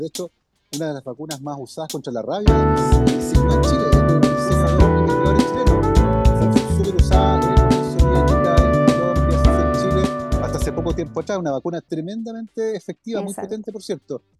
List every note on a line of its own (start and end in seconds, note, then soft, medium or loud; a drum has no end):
0.15 closed hi-hat medium
0.73 closed hi-hat soft
1.31 closed hi-hat soft
1.90 closed hi-hat medium
2.46 2.71 D2 medium
2.46 2.74 D3 medium
2.46 2.74 B3 medium
2.46 2.75 E4 medium
2.46 2.75 F#4 medium
2.46 3.02 A4 loud
2.46 kick loud
2.46 closed hi-hat medium
2.46 muted conga soft
2.46 low conga medium
2.63 muted conga soft
2.76 closed hi-hat medium
2.76 high conga medium
2.91 3.03 B1 medium
2.91 3.27 D3 medium
2.91 3.27 B3 medium
2.91 3.28 E4 medium
2.91 3.28 A4 medium
2.91 kick medium
2.91 closed hi-hat medium
3.07 snare medium
3.07 muted conga soft
3.22 muted fingered electric bass stroke soft
3.22 muted conga soft
3.35 3.70 C#2 medium
3.35 3.66 B4 medium
3.35 kick medium
3.35 closed hi-hat medium
3.35 high conga medium
3.49 3.76 D3 medium
3.49 3.77 B3 medium
3.49 3.77 E4 medium
3.49 3.78 F#4 medium
3.49 closed hi-hat soft
3.63 4.20 D5 loud
3.63 closed hi-hat medium
3.63 high conga soft
3.63 low conga medium
3.79 closed hi-hat soft
3.92 4.05 D2 medium
3.92 4.46 D3 medium
3.92 4.47 B3 medium
3.92 4.47 E4 medium
3.92 4.48 F#4 medium
3.92 kick medium
3.92 closed hi-hat medium
3.92 high conga medium
4.09 4.19 D3 medium
4.09 closed hi-hat soft
4.21 4.80 D5 medium
4.21 snare loud
4.21 muted conga soft
4.21 high conga medium
4.37 closed hi-hat soft
4.37 muted conga soft
4.51 4.80 D2 medium
4.51 closed hi-hat medium
4.51 low conga medium
4.67 snare soft
4.67 closed hi-hat soft
4.78 5.03 E2 loud
4.78 5.33 E3 medium
4.78 5.34 D4 medium
4.78 5.34 F#4 medium
4.78 5.34 G4 medium
4.78 5.35 A4 loud
4.78 5.07 B4 medium
4.78 kick loud
4.78 closed hi-hat medium
4.78 muted conga soft
4.78 low conga medium
5.08 5.78 B4 medium
5.08 closed hi-hat medium
5.08 high conga medium
5.25 5.35 D2 medium
5.25 closed hi-hat soft
5.39 snare loud
5.39 muted conga soft
5.54 muted fingered electric bass stroke soft
5.54 muted conga soft
5.65 5.90 G1 medium
5.65 5.95 E3 medium
5.65 5.96 D4 medium
5.65 5.96 F#4 medium
5.65 5.95 G4 medium
5.65 5.96 A4 medium
5.65 kick medium
5.65 closed hi-hat medium
5.65 high conga medium
5.82 6.79 A4 medium
5.82 closed hi-hat soft
5.95 6.20 A1 medium
5.95 6.89 A3 medium
5.95 6.90 G4 medium
5.95 6.90 B4 medium
5.95 6.04 C5 medium
5.95 kick medium
5.95 closed hi-hat medium
5.95 muted conga soft
5.95 high conga medium
5.95 low conga medium
6.04 6.94 C#5 medium
6.13 muted conga soft
6.25 6.38 A1 medium
6.25 kick medium
6.25 closed hi-hat medium
6.25 high conga medium
6.41 6.51 A2 medium
6.41 closed hi-hat soft
6.54 muted fingered electric bass stroke soft
6.54 snare medium
6.54 muted conga soft
6.54 high conga medium
6.70 6.80 E2 medium
6.70 closed hi-hat soft
6.70 muted conga soft
6.83 closed hi-hat medium
6.83 low conga medium
6.99 7.13 C#2 medium
6.99 kick medium
6.99 closed hi-hat soft
7.11 7.36 D2 loud
7.11 7.39 D3 medium
7.11 7.39 B3 medium
7.11 7.40 F#4 medium
7.11 7.96 A4 medium
7.11 7.40 E5 loud
7.11 kick medium
7.11 closed hi-hat medium
7.11 muted conga soft
7.11 low conga medium
7.42 closed hi-hat medium
7.42 high conga medium
7.56 7.68 B1 medium
7.56 7.92 D3 medium
7.56 7.92 B3 medium
7.56 7.93 F#4 medium
7.56 7.93 E5 medium
7.56 kick medium
7.56 closed hi-hat soft
7.71 snare medium
7.71 muted conga soft
7.87 muted fingered electric bass stroke soft
7.87 muted conga soft
7.99 8.35 C#2 medium
7.99 8.32 B4 medium
7.99 kick medium
7.99 closed hi-hat medium
7.99 high conga medium
8.13 8.41 D3 medium
8.13 8.41 B3 medium
8.13 8.42 F#4 medium
8.13 8.42 E5 medium
8.13 closed hi-hat soft
8.28 9.32 D5 loud
8.28 closed hi-hat medium
8.28 muted conga soft
8.28 high conga soft
8.28 low conga medium
8.44 closed hi-hat soft
8.44 muted conga soft
8.56 8.70 D2 medium
8.56 9.11 D3 medium
8.56 9.12 B3 medium
8.56 9.12 F#4 medium
8.56 9.12 E5 medium
8.56 kick medium
8.56 closed hi-hat medium
8.56 high conga medium
8.73 8.84 D3 medium
8.73 closed hi-hat soft
8.88 snare loud
8.88 muted conga soft
8.88 high conga medium
9.03 muted conga soft
9.16 9.45 C#2 medium
9.16 closed hi-hat medium
9.16 low conga medium
9.31 11.16 D5 medium
9.31 snare soft
9.31 closed hi-hat soft
9.44 9.68 D2 loud
9.44 9.99 D3 medium
9.44 9.99 B3 medium
9.44 9.53 F4 medium
9.44 10.00 E5 loud
9.44 kick loud
9.44 closed hi-hat medium
9.44 muted conga soft
9.44 low conga medium
9.52 10.03 F#4 medium
9.60 muted conga soft
9.74 closed hi-hat medium
9.74 high conga medium
9.90 10.01 D2 medium
9.90 closed hi-hat medium
10.04 snare medium
10.19 muted fingered electric bass stroke soft
10.19 closed hi-hat soft
10.19 muted conga soft
10.30 10.55 G1 loud
10.30 11.04 D3 medium
10.30 11.05 B3 medium
10.30 11.05 F#4 medium
10.30 10.40 C#5 medium
10.30 kick medium
10.30 closed hi-hat medium
10.30 high conga medium
10.39 11.09 D5 medium
10.49 closed hi-hat soft
10.61 kick medium
10.61 closed hi-hat medium
10.61 high conga soft
10.61 low conga medium
10.77 10.88 A1 medium
10.77 muted conga soft
10.90 11.03 A1 medium
10.90 kick medium
10.90 closed hi-hat medium
10.90 high conga medium
11.06 11.17 A2 medium
11.06 closed hi-hat soft
11.19 11.43 E2 medium
11.19 snare medium
11.19 muted conga soft
11.19 high conga medium
11.35 high tom medium
11.35 muted conga soft
11.48 11.61 C#2 medium
11.48 mid tom medium
11.48 low conga medium
11.64 floor tom medium